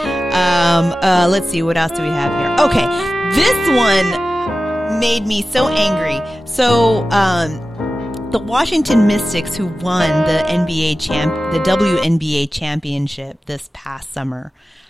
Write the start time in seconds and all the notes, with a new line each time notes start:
0.03 C#2 C#3 G#3 C#4 F4 A#4
1.14 G#3 C#4 F4 C5
1.89 F4
2.24 A#1 A#2 G#3 D4 F4 A#4
2.99 G4
3.35 D#2 D#3 G3 C#4 D#4 A#4
4.11 F4
4.46 D#2 D#3 G#3 C4 D#4 C5
5.56 D#2 D#3 G3 A#3 D#4 A#4
6.67 A#1 A#2 G#3 C4 F4 A#4
6.74 C#4
7.78 C2 C3 G#3 C4 E4 A#4
8.88 F1 F2 G#3 D#4 F4 C5
9.98 D#2 D#3 G#3 D#4 F4 C#5
11.08 D#2 D#3 G#3 C4 D#4 C5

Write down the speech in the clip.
Um, uh, let's see what else do we have here. Okay, this one made me so angry. So, um, the Washington Mystics, who won the NBA champ, the WNBA championship this past summer,